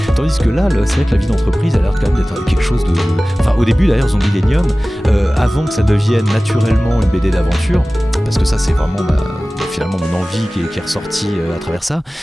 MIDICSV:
0, 0, Header, 1, 7, 480
1, 0, Start_track
1, 0, Tempo, 413793
1, 96, Time_signature, 4, 2, 24, 8
1, 13660, End_track
2, 0, Start_track
2, 0, Title_t, "Synth bell"
2, 0, Program_c, 0, 98
2, 337, Note_on_c, 0, 88, 76
2, 788, Note_off_c, 0, 88, 0
2, 816, Note_on_c, 0, 92, 84
2, 1493, Note_off_c, 0, 92, 0
2, 2257, Note_on_c, 0, 90, 75
2, 2485, Note_off_c, 0, 90, 0
2, 2496, Note_on_c, 0, 88, 83
2, 2724, Note_off_c, 0, 88, 0
2, 2739, Note_on_c, 0, 87, 87
2, 3415, Note_off_c, 0, 87, 0
2, 3456, Note_on_c, 0, 85, 95
2, 3685, Note_off_c, 0, 85, 0
2, 3697, Note_on_c, 0, 81, 102
2, 3925, Note_off_c, 0, 81, 0
2, 4175, Note_on_c, 0, 87, 82
2, 4627, Note_off_c, 0, 87, 0
2, 4657, Note_on_c, 0, 90, 86
2, 5334, Note_off_c, 0, 90, 0
2, 6098, Note_on_c, 0, 88, 73
2, 6326, Note_off_c, 0, 88, 0
2, 6338, Note_on_c, 0, 87, 93
2, 6565, Note_off_c, 0, 87, 0
2, 6577, Note_on_c, 0, 88, 88
2, 7028, Note_off_c, 0, 88, 0
2, 7057, Note_on_c, 0, 87, 87
2, 7285, Note_off_c, 0, 87, 0
2, 7296, Note_on_c, 0, 85, 84
2, 7524, Note_off_c, 0, 85, 0
2, 7537, Note_on_c, 0, 87, 82
2, 7765, Note_off_c, 0, 87, 0
2, 8016, Note_on_c, 0, 88, 78
2, 8468, Note_off_c, 0, 88, 0
2, 8495, Note_on_c, 0, 92, 82
2, 9173, Note_off_c, 0, 92, 0
2, 9937, Note_on_c, 0, 90, 74
2, 10165, Note_off_c, 0, 90, 0
2, 10176, Note_on_c, 0, 88, 82
2, 10404, Note_off_c, 0, 88, 0
2, 10419, Note_on_c, 0, 87, 85
2, 11095, Note_off_c, 0, 87, 0
2, 11137, Note_on_c, 0, 85, 96
2, 11365, Note_off_c, 0, 85, 0
2, 11377, Note_on_c, 0, 81, 100
2, 11605, Note_off_c, 0, 81, 0
2, 11854, Note_on_c, 0, 87, 79
2, 12307, Note_off_c, 0, 87, 0
2, 12335, Note_on_c, 0, 90, 79
2, 13013, Note_off_c, 0, 90, 0
2, 13660, End_track
3, 0, Start_track
3, 0, Title_t, "Grand piano"
3, 0, Program_c, 1, 0
3, 99, Note_on_c, 1, 73, 98
3, 443, Note_off_c, 1, 73, 0
3, 464, Note_on_c, 1, 71, 76
3, 796, Note_off_c, 1, 71, 0
3, 817, Note_on_c, 1, 69, 79
3, 1033, Note_off_c, 1, 69, 0
3, 1301, Note_on_c, 1, 71, 73
3, 1515, Note_off_c, 1, 71, 0
3, 1540, Note_on_c, 1, 69, 82
3, 1755, Note_off_c, 1, 69, 0
3, 1780, Note_on_c, 1, 68, 87
3, 1995, Note_off_c, 1, 68, 0
3, 2015, Note_on_c, 1, 69, 96
3, 2361, Note_off_c, 1, 69, 0
3, 2382, Note_on_c, 1, 68, 76
3, 2715, Note_off_c, 1, 68, 0
3, 2734, Note_on_c, 1, 66, 78
3, 2952, Note_off_c, 1, 66, 0
3, 2976, Note_on_c, 1, 69, 88
3, 3193, Note_off_c, 1, 69, 0
3, 3220, Note_on_c, 1, 68, 81
3, 3435, Note_off_c, 1, 68, 0
3, 3458, Note_on_c, 1, 69, 88
3, 3674, Note_off_c, 1, 69, 0
3, 3696, Note_on_c, 1, 71, 85
3, 3913, Note_off_c, 1, 71, 0
3, 3938, Note_on_c, 1, 73, 105
3, 4282, Note_off_c, 1, 73, 0
3, 4305, Note_on_c, 1, 71, 84
3, 4636, Note_off_c, 1, 71, 0
3, 4655, Note_on_c, 1, 68, 82
3, 4872, Note_off_c, 1, 68, 0
3, 5135, Note_on_c, 1, 69, 84
3, 5352, Note_off_c, 1, 69, 0
3, 5375, Note_on_c, 1, 68, 87
3, 5592, Note_off_c, 1, 68, 0
3, 5622, Note_on_c, 1, 66, 86
3, 5836, Note_off_c, 1, 66, 0
3, 5857, Note_on_c, 1, 68, 108
3, 6202, Note_off_c, 1, 68, 0
3, 6227, Note_on_c, 1, 66, 88
3, 6557, Note_off_c, 1, 66, 0
3, 6576, Note_on_c, 1, 64, 90
3, 6792, Note_off_c, 1, 64, 0
3, 6818, Note_on_c, 1, 68, 100
3, 7034, Note_off_c, 1, 68, 0
3, 7057, Note_on_c, 1, 66, 78
3, 7508, Note_off_c, 1, 66, 0
3, 7538, Note_on_c, 1, 64, 87
3, 7754, Note_off_c, 1, 64, 0
3, 7779, Note_on_c, 1, 73, 102
3, 8123, Note_off_c, 1, 73, 0
3, 8142, Note_on_c, 1, 71, 78
3, 8475, Note_off_c, 1, 71, 0
3, 8495, Note_on_c, 1, 69, 81
3, 8712, Note_off_c, 1, 69, 0
3, 8979, Note_on_c, 1, 71, 76
3, 9194, Note_off_c, 1, 71, 0
3, 9218, Note_on_c, 1, 69, 85
3, 9434, Note_off_c, 1, 69, 0
3, 9458, Note_on_c, 1, 68, 89
3, 9674, Note_off_c, 1, 68, 0
3, 9694, Note_on_c, 1, 69, 98
3, 10041, Note_off_c, 1, 69, 0
3, 10062, Note_on_c, 1, 68, 77
3, 10394, Note_off_c, 1, 68, 0
3, 10415, Note_on_c, 1, 66, 80
3, 10632, Note_off_c, 1, 66, 0
3, 10656, Note_on_c, 1, 69, 86
3, 10872, Note_off_c, 1, 69, 0
3, 10899, Note_on_c, 1, 68, 82
3, 11114, Note_off_c, 1, 68, 0
3, 11138, Note_on_c, 1, 69, 89
3, 11354, Note_off_c, 1, 69, 0
3, 11376, Note_on_c, 1, 71, 83
3, 11593, Note_off_c, 1, 71, 0
3, 11617, Note_on_c, 1, 73, 101
3, 11962, Note_off_c, 1, 73, 0
3, 11983, Note_on_c, 1, 71, 83
3, 12315, Note_off_c, 1, 71, 0
3, 12335, Note_on_c, 1, 68, 74
3, 12552, Note_off_c, 1, 68, 0
3, 12814, Note_on_c, 1, 69, 81
3, 13032, Note_off_c, 1, 69, 0
3, 13054, Note_on_c, 1, 68, 76
3, 13271, Note_off_c, 1, 68, 0
3, 13301, Note_on_c, 1, 66, 81
3, 13516, Note_off_c, 1, 66, 0
3, 13536, Note_on_c, 1, 68, 102
3, 13660, Note_off_c, 1, 68, 0
3, 13660, End_track
4, 0, Start_track
4, 0, Title_t, "String section"
4, 0, Program_c, 2, 48
4, 0, Note_on_c, 2, 49, 80
4, 0, Note_on_c, 2, 52, 74
4, 98, Note_on_c, 2, 57, 74
4, 98, Note_on_c, 2, 64, 87
4, 1978, Note_off_c, 2, 49, 0
4, 1978, Note_off_c, 2, 52, 0
4, 1998, Note_off_c, 2, 64, 0
4, 2018, Note_on_c, 2, 49, 80
4, 2018, Note_on_c, 2, 54, 72
4, 2018, Note_on_c, 2, 66, 88
4, 3899, Note_off_c, 2, 57, 0
4, 3918, Note_off_c, 2, 49, 0
4, 3918, Note_off_c, 2, 54, 0
4, 3918, Note_off_c, 2, 66, 0
4, 3936, Note_on_c, 2, 47, 79
4, 3936, Note_on_c, 2, 51, 74
4, 3937, Note_on_c, 2, 56, 75
4, 3937, Note_on_c, 2, 63, 89
4, 5837, Note_off_c, 2, 47, 0
4, 5837, Note_off_c, 2, 51, 0
4, 5838, Note_off_c, 2, 63, 0
4, 5856, Note_on_c, 2, 49, 81
4, 5856, Note_on_c, 2, 52, 75
4, 5856, Note_on_c, 2, 64, 90
4, 7738, Note_off_c, 2, 56, 0
4, 7778, Note_on_c, 2, 57, 74
4, 9658, Note_off_c, 2, 52, 0
4, 9658, Note_off_c, 2, 64, 0
4, 9697, Note_on_c, 2, 54, 74
4, 9698, Note_on_c, 2, 66, 89
4, 11570, Note_off_c, 2, 49, 0
4, 11579, Note_off_c, 2, 57, 0
4, 11598, Note_off_c, 2, 54, 0
4, 11598, Note_off_c, 2, 66, 0
4, 11617, Note_on_c, 2, 56, 69
4, 11617, Note_on_c, 2, 59, 67
4, 11617, Note_on_c, 2, 68, 84
4, 11618, Note_on_c, 2, 51, 74
4, 13518, Note_off_c, 2, 51, 0
4, 13518, Note_off_c, 2, 59, 0
4, 13537, Note_on_c, 2, 52, 73
4, 13537, Note_on_c, 2, 61, 70
4, 13660, Note_off_c, 2, 52, 0
4, 13660, Note_off_c, 2, 56, 0
4, 13660, Note_off_c, 2, 61, 0
4, 13660, Note_off_c, 2, 68, 0
4, 13660, End_track
5, 0, Start_track
5, 0, Title_t, "808-style bass"
5, 0, Program_c, 3, 38
5, 97, Note_on_c, 3, 33, 120
5, 449, Note_off_c, 3, 33, 0
5, 465, Note_on_c, 3, 33, 105
5, 1058, Note_on_c, 3, 40, 102
5, 1075, Note_off_c, 3, 33, 0
5, 1185, Note_on_c, 3, 33, 100
5, 1202, Note_off_c, 3, 40, 0
5, 1292, Note_off_c, 3, 33, 0
5, 1299, Note_on_c, 3, 33, 108
5, 1778, Note_on_c, 3, 45, 102
5, 1795, Note_off_c, 3, 33, 0
5, 2005, Note_off_c, 3, 45, 0
5, 2017, Note_on_c, 3, 30, 118
5, 2370, Note_off_c, 3, 30, 0
5, 2385, Note_on_c, 3, 30, 102
5, 2615, Note_off_c, 3, 30, 0
5, 2864, Note_on_c, 3, 30, 108
5, 3344, Note_on_c, 3, 42, 101
5, 3361, Note_off_c, 3, 30, 0
5, 3907, Note_off_c, 3, 42, 0
5, 3937, Note_on_c, 3, 32, 111
5, 4177, Note_on_c, 3, 44, 108
5, 4195, Note_off_c, 3, 32, 0
5, 4298, Note_off_c, 3, 44, 0
5, 4304, Note_on_c, 3, 32, 107
5, 4896, Note_on_c, 3, 44, 101
5, 4914, Note_off_c, 3, 32, 0
5, 5125, Note_off_c, 3, 44, 0
5, 5138, Note_on_c, 3, 32, 105
5, 5598, Note_off_c, 3, 32, 0
5, 5857, Note_on_c, 3, 37, 115
5, 6209, Note_off_c, 3, 37, 0
5, 6225, Note_on_c, 3, 35, 101
5, 6455, Note_off_c, 3, 35, 0
5, 6704, Note_on_c, 3, 44, 104
5, 7734, Note_off_c, 3, 44, 0
5, 7776, Note_on_c, 3, 33, 115
5, 8129, Note_off_c, 3, 33, 0
5, 8144, Note_on_c, 3, 33, 109
5, 8737, Note_on_c, 3, 40, 99
5, 8755, Note_off_c, 3, 33, 0
5, 8864, Note_on_c, 3, 33, 102
5, 8882, Note_off_c, 3, 40, 0
5, 8971, Note_off_c, 3, 33, 0
5, 8978, Note_on_c, 3, 33, 104
5, 9457, Note_on_c, 3, 45, 100
5, 9475, Note_off_c, 3, 33, 0
5, 9685, Note_off_c, 3, 45, 0
5, 9697, Note_on_c, 3, 30, 116
5, 10049, Note_off_c, 3, 30, 0
5, 10064, Note_on_c, 3, 30, 99
5, 10295, Note_off_c, 3, 30, 0
5, 10543, Note_on_c, 3, 30, 110
5, 10656, Note_off_c, 3, 30, 0
5, 13660, End_track
6, 0, Start_track
6, 0, Title_t, "Downlifter"
6, 0, Program_c, 4, 103
6, 11617, Note_on_c, 4, 60, 84
6, 13660, Note_off_c, 4, 60, 0
6, 13660, End_track
7, 0, Start_track
7, 0, Title_t, "Drums"
7, 41, Note_on_c, 9, 42, 73
7, 97, Note_off_c, 9, 42, 0
7, 97, Note_on_c, 9, 36, 127
7, 97, Note_on_c, 9, 42, 61
7, 161, Note_off_c, 9, 42, 0
7, 161, Note_on_c, 9, 42, 49
7, 213, Note_off_c, 9, 36, 0
7, 277, Note_off_c, 9, 42, 0
7, 465, Note_on_c, 9, 36, 99
7, 465, Note_on_c, 9, 42, 96
7, 581, Note_off_c, 9, 36, 0
7, 581, Note_off_c, 9, 42, 0
7, 818, Note_on_c, 9, 42, 82
7, 934, Note_off_c, 9, 42, 0
7, 1058, Note_on_c, 9, 39, 123
7, 1058, Note_on_c, 9, 42, 80
7, 1174, Note_off_c, 9, 39, 0
7, 1174, Note_off_c, 9, 42, 0
7, 1299, Note_on_c, 9, 36, 89
7, 1415, Note_off_c, 9, 36, 0
7, 1425, Note_on_c, 9, 42, 47
7, 1481, Note_off_c, 9, 42, 0
7, 1481, Note_on_c, 9, 42, 59
7, 1538, Note_off_c, 9, 42, 0
7, 1538, Note_on_c, 9, 42, 72
7, 1601, Note_off_c, 9, 42, 0
7, 1601, Note_on_c, 9, 42, 79
7, 1717, Note_off_c, 9, 42, 0
7, 1778, Note_on_c, 9, 37, 87
7, 1778, Note_on_c, 9, 42, 84
7, 1894, Note_off_c, 9, 37, 0
7, 1894, Note_off_c, 9, 42, 0
7, 2017, Note_on_c, 9, 36, 127
7, 2017, Note_on_c, 9, 42, 79
7, 2133, Note_off_c, 9, 36, 0
7, 2133, Note_off_c, 9, 42, 0
7, 2384, Note_on_c, 9, 42, 98
7, 2385, Note_on_c, 9, 36, 99
7, 2500, Note_off_c, 9, 42, 0
7, 2501, Note_off_c, 9, 36, 0
7, 2737, Note_on_c, 9, 42, 80
7, 2853, Note_off_c, 9, 42, 0
7, 2864, Note_on_c, 9, 36, 99
7, 2977, Note_on_c, 9, 42, 77
7, 2980, Note_off_c, 9, 36, 0
7, 3093, Note_off_c, 9, 42, 0
7, 3345, Note_on_c, 9, 42, 48
7, 3420, Note_off_c, 9, 42, 0
7, 3420, Note_on_c, 9, 42, 64
7, 3458, Note_on_c, 9, 39, 119
7, 3500, Note_off_c, 9, 42, 0
7, 3500, Note_on_c, 9, 42, 78
7, 3574, Note_off_c, 9, 39, 0
7, 3584, Note_off_c, 9, 42, 0
7, 3584, Note_on_c, 9, 42, 77
7, 3697, Note_on_c, 9, 37, 90
7, 3700, Note_off_c, 9, 42, 0
7, 3813, Note_off_c, 9, 37, 0
7, 3824, Note_on_c, 9, 42, 73
7, 3899, Note_off_c, 9, 42, 0
7, 3899, Note_on_c, 9, 42, 71
7, 3937, Note_on_c, 9, 36, 127
7, 3979, Note_off_c, 9, 42, 0
7, 3979, Note_on_c, 9, 42, 70
7, 4053, Note_off_c, 9, 36, 0
7, 4095, Note_off_c, 9, 42, 0
7, 4303, Note_on_c, 9, 42, 99
7, 4304, Note_on_c, 9, 36, 98
7, 4419, Note_off_c, 9, 42, 0
7, 4420, Note_off_c, 9, 36, 0
7, 4657, Note_on_c, 9, 42, 81
7, 4773, Note_off_c, 9, 42, 0
7, 4896, Note_on_c, 9, 39, 127
7, 4896, Note_on_c, 9, 42, 75
7, 5012, Note_off_c, 9, 39, 0
7, 5012, Note_off_c, 9, 42, 0
7, 5138, Note_on_c, 9, 36, 91
7, 5254, Note_off_c, 9, 36, 0
7, 5264, Note_on_c, 9, 42, 49
7, 5321, Note_off_c, 9, 42, 0
7, 5321, Note_on_c, 9, 42, 57
7, 5377, Note_off_c, 9, 42, 0
7, 5377, Note_on_c, 9, 42, 68
7, 5441, Note_off_c, 9, 42, 0
7, 5441, Note_on_c, 9, 42, 80
7, 5557, Note_off_c, 9, 42, 0
7, 5617, Note_on_c, 9, 37, 90
7, 5617, Note_on_c, 9, 42, 82
7, 5733, Note_off_c, 9, 37, 0
7, 5733, Note_off_c, 9, 42, 0
7, 5857, Note_on_c, 9, 36, 124
7, 5857, Note_on_c, 9, 42, 78
7, 5973, Note_off_c, 9, 36, 0
7, 5973, Note_off_c, 9, 42, 0
7, 6224, Note_on_c, 9, 42, 100
7, 6225, Note_on_c, 9, 36, 98
7, 6340, Note_off_c, 9, 42, 0
7, 6341, Note_off_c, 9, 36, 0
7, 6577, Note_on_c, 9, 42, 81
7, 6693, Note_off_c, 9, 42, 0
7, 6704, Note_on_c, 9, 36, 100
7, 6817, Note_on_c, 9, 42, 80
7, 6820, Note_off_c, 9, 36, 0
7, 6933, Note_off_c, 9, 42, 0
7, 7184, Note_on_c, 9, 42, 68
7, 7259, Note_off_c, 9, 42, 0
7, 7259, Note_on_c, 9, 42, 65
7, 7297, Note_on_c, 9, 39, 121
7, 7339, Note_off_c, 9, 42, 0
7, 7339, Note_on_c, 9, 42, 64
7, 7413, Note_off_c, 9, 39, 0
7, 7424, Note_off_c, 9, 42, 0
7, 7424, Note_on_c, 9, 42, 79
7, 7537, Note_on_c, 9, 37, 88
7, 7540, Note_off_c, 9, 42, 0
7, 7653, Note_off_c, 9, 37, 0
7, 7663, Note_on_c, 9, 42, 86
7, 7720, Note_off_c, 9, 42, 0
7, 7720, Note_on_c, 9, 42, 72
7, 7777, Note_on_c, 9, 36, 126
7, 7836, Note_off_c, 9, 42, 0
7, 7840, Note_on_c, 9, 42, 50
7, 7893, Note_off_c, 9, 36, 0
7, 7956, Note_off_c, 9, 42, 0
7, 8144, Note_on_c, 9, 36, 99
7, 8144, Note_on_c, 9, 42, 95
7, 8260, Note_off_c, 9, 36, 0
7, 8260, Note_off_c, 9, 42, 0
7, 8497, Note_on_c, 9, 42, 77
7, 8613, Note_off_c, 9, 42, 0
7, 8736, Note_on_c, 9, 39, 127
7, 8736, Note_on_c, 9, 42, 80
7, 8852, Note_off_c, 9, 39, 0
7, 8852, Note_off_c, 9, 42, 0
7, 8978, Note_on_c, 9, 36, 94
7, 9094, Note_off_c, 9, 36, 0
7, 9104, Note_on_c, 9, 42, 47
7, 9160, Note_off_c, 9, 42, 0
7, 9160, Note_on_c, 9, 42, 58
7, 9217, Note_off_c, 9, 42, 0
7, 9217, Note_on_c, 9, 42, 70
7, 9280, Note_off_c, 9, 42, 0
7, 9280, Note_on_c, 9, 42, 77
7, 9396, Note_off_c, 9, 42, 0
7, 9457, Note_on_c, 9, 37, 87
7, 9457, Note_on_c, 9, 42, 83
7, 9573, Note_off_c, 9, 37, 0
7, 9573, Note_off_c, 9, 42, 0
7, 9697, Note_on_c, 9, 36, 126
7, 9697, Note_on_c, 9, 42, 81
7, 9813, Note_off_c, 9, 36, 0
7, 9813, Note_off_c, 9, 42, 0
7, 10064, Note_on_c, 9, 36, 98
7, 10064, Note_on_c, 9, 42, 99
7, 10180, Note_off_c, 9, 36, 0
7, 10180, Note_off_c, 9, 42, 0
7, 10417, Note_on_c, 9, 42, 77
7, 10533, Note_off_c, 9, 42, 0
7, 10543, Note_on_c, 9, 36, 98
7, 10657, Note_on_c, 9, 42, 80
7, 10659, Note_off_c, 9, 36, 0
7, 10773, Note_off_c, 9, 42, 0
7, 11024, Note_on_c, 9, 42, 49
7, 11099, Note_off_c, 9, 42, 0
7, 11099, Note_on_c, 9, 42, 64
7, 11136, Note_on_c, 9, 39, 118
7, 11180, Note_off_c, 9, 42, 0
7, 11180, Note_on_c, 9, 42, 80
7, 11252, Note_off_c, 9, 39, 0
7, 11264, Note_off_c, 9, 42, 0
7, 11264, Note_on_c, 9, 42, 79
7, 11377, Note_on_c, 9, 37, 87
7, 11380, Note_off_c, 9, 42, 0
7, 11493, Note_off_c, 9, 37, 0
7, 11505, Note_on_c, 9, 42, 71
7, 11580, Note_off_c, 9, 42, 0
7, 11580, Note_on_c, 9, 42, 71
7, 11660, Note_off_c, 9, 42, 0
7, 11660, Note_on_c, 9, 42, 69
7, 11776, Note_off_c, 9, 42, 0
7, 13660, End_track
0, 0, End_of_file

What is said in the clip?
Tandis que là, c'est vrai que la vie d'entreprise a l'air quand même d'être quelque chose de, de- Enfin, au début d'ailleurs, Zombilenium, euh, avant que ça devienne naturellement une BD d'aventure, parce que ça c'est vraiment ma, finalement mon envie qui est, qui est ressortie à travers ça.